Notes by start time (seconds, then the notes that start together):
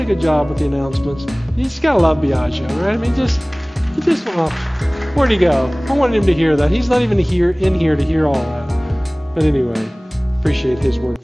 Already playing: C#2 C#3 B3 D#4 E4 B4
0.20 C#3 B3 D#4 E4, closed hi-hat
0.42 B1 C#4 C#5
0.57 kick, closed hi-hat
0.92 B1 C#4 C#5, kick, closed hi-hat
1.28 A#1, snare, closed hi-hat
1.48 kick
1.64 C#2, snare, closed hi-hat
1.99 D#2 D#3 C#4 D#4 F4 F#4 D#5, kick, closed hi-hat
2.34 kick, closed hi-hat
2.53 C#4 C#5
2.67 D#3 C#4 F4 G#4, snare, closed hi-hat
3.03 D#3 A#3 C#4 F#4 A#4 F5, kick, closed hi-hat
3.25 C#2, kick
3.41 closed hi-hat
3.75 D#2 F#3 F#4, kick, closed hi-hat
4.11 snare, closed hi-hat
4.46 B1, closed hi-hat
4.81 C#2 C#3 G#3 B3 D#4 E4 G#4, kick, closed hi-hat
5.15 A#3 A#4, kick, closed hi-hat
5.50 C#3 B3 D#4 E4, snare, closed hi-hat
5.54 B4
5.85 C#3 B3 D#4 E4, closed hi-hat
6.08 B1 C#4 C#5
6.22 kick, closed hi-hat
6.58 B1 C#4 C#5, kick, closed hi-hat
6.93 A#1, snare, closed hi-hat
7.13 kick
7.29 C#2, kick, closed hi-hat
7.63 D#2 D#3 C#4 D#4 F4 F#4 D#5, kick, closed hi-hat
7.99 kick, closed hi-hat
8.19 C#4 C#5
8.31 D#3 C#4 F4 G#4, snare, closed hi-hat
8.68 D#3 A#3 C#4 F#4 A#4 F5, kick, closed hi-hat
8.90 C#2, kick
9.05 closed hi-hat
9.39 D#2 F#3 F#4, kick, closed hi-hat
9.75 snare, closed hi-hat
10.11 B1, closed hi-hat
10.46 C#2 C#3 G#3 B3 D#4 E4 G#4, kick, closed hi-hat
10.80 A#3 A#4, kick, closed hi-hat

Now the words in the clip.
a good job with the announcements. You just gotta love Biagio, right? I mean, just, he just, well, where'd he go? I wanted him to hear that. He's not even here in here to hear all that. But anyway, appreciate his work